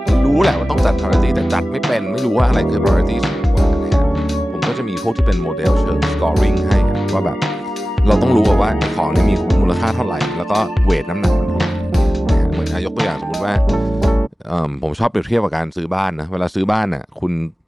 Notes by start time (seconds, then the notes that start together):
Already playing: G3 B3 C4 E4 G4 B4 E5 G5
0.07 G3 B3 C4, kick, closed hi-hat, tambourine
0.11 E4 D5
0.31 B1
0.44 C2, snare, clap, closed hi-hat
0.75 G3 B3 C4, kick, open hi-hat, tambourine
0.79 D2 E4 B4
0.98 closed hi-hat
1.10 E2 F#3 B3 D4 G4, kick, closed hi-hat
1.14 G3 E4 B4
1.36 snare
1.50 closed hi-hat, tambourine
1.83 E5, snare, clap, closed hi-hat
2.06 C#5
2.18 closed hi-hat, tambourine
2.40 B4, kick
2.51 D#2 G3 C#4 D#4 F5 C#6, closed hi-hat
2.55 F4 A#4
2.85 G3 C#4 D#4, kick, closed hi-hat, tambourine
2.90 F4 A#4
3.10 A#1
3.23 snare, clap, closed hi-hat
3.44 kick, closed hi-hat
3.57 C#2 G3 C#4 D#4, kick, open hi-hat, tambourine
3.62 F4 A4
3.91 D2 F#3 A3 C#4 F#4 C#5, kick, closed hi-hat
3.96 D4 G#4
4.04 A4
4.15 snare
4.29 closed hi-hat, tambourine
4.62 snare, clap, closed hi-hat
4.97 closed hi-hat, tambourine
5.19 kick
5.32 closed hi-hat
5.64 F#3 A3 C#4, kick, closed hi-hat, tambourine
5.68 D4 G#4
5.77 A4
5.90 C#2
6.02 D2, snare, clap, closed hi-hat
6.35 E2 F#3 A3 C#4, kick, open hi-hat, tambourine
6.40 D4 F#4
6.57 closed hi-hat
6.71 G2 G3 A#3 D4 G4 F5 A#5, kick, closed hi-hat
6.75 F4 A4
6.83 A#4
6.95 snare
7.08 closed hi-hat, tambourine
7.42 snare, clap, closed hi-hat
7.76 closed hi-hat, tambourine
7.98 kick
8.10 F#2 F#3 A#3 D#4 G#4 D#5 F#5, closed hi-hat
8.14 E4 G#4
8.44 F#3 A3 D#4, kick, closed hi-hat, tambourine
8.50 A#3 E4 G#4
8.69 C#2
8.81 snare, clap, closed hi-hat
9.14 E2 F#3 A#3 D#4, kick, open hi-hat, tambourine
9.19 E4 G#4
9.36 closed hi-hat
9.47 F2 F3 A3 C4 F4 D5 A5, kick, closed hi-hat
9.52 D4 A4
9.74 snare
9.87 closed hi-hat, tambourine
10.20 snare, clap, closed hi-hat
10.55 closed hi-hat, tambourine
10.77 kick
10.90 closed hi-hat
11.23 F3 G#3 C4, kick, closed hi-hat, tambourine
11.28 A3 D4 C5
11.47 E2
11.60 F2, snare, clap, closed hi-hat
11.92 C2 F3 A3 C4, kick, open hi-hat, tambourine
11.97 D4 G4
12.15 closed hi-hat
12.25 G3 A#3 C#4, kick, closed hi-hat
12.30 D#2 D#4 A4
12.52 snare
12.66 closed hi-hat, tambourine
12.99 A5, snare, clap, closed hi-hat
13.22 G5
13.33 D#5, closed hi-hat, tambourine
13.55 C#5, kick
13.67 A1 G3 A3 C#4, closed hi-hat
13.72 E4 A4
14.02 G3 A3 C#4, kick, closed hi-hat, tambourine
14.06 E4 A4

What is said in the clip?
รู้แหละว่าต้องจัด priority แต่จัดไม่เป็นไม่รู้ว่าอะไรคือ priority สูงกว่านะฮะ ผมก็จะมีพวกที่เป็นโมเดลเชิง scoring ให้อะว่าแบบ เราต้องรู้ว่าไอ้ของนี้มีมูลค่าเท่าไหร่ แล้วก็เวทน้ำหนักมันเท่าไหร่อย่างเงี้ยนะฮะเหมือนอยกตัวอย่างสมมุติว่าผมชอบเปรียบเทียบกับการซื้อบ้านนะเวลาซื้อบ้านน่ะคุณ